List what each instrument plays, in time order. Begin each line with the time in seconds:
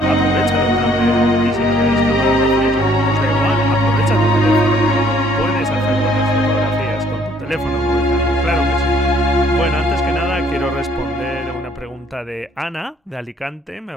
Already playing: double bass section F#1, viola section C4, cello section D#4, violin section D#5 F#5
0.44 viola section A#3
0.72 cello section F#4
1.00 cello section F4
1.57 double bass section G1, viola section A#3, cello section G4, violin section D#5 A#5
2.17 viola section C4
2.78 double bass section G#1, viola section C#4, cello section F#4, violin section C#5 A#5
3.10 cello section D#4
3.42 cello section F4
4.10 viola section D#4, violin section C#5
4.84 viola section C#4
5.64 double bass section G#1, viola section C4, cello section D#4, violin section D#5 G#5
7.48 double bass section C#2, cello section C#4, viola section F4, violin section F5 G#5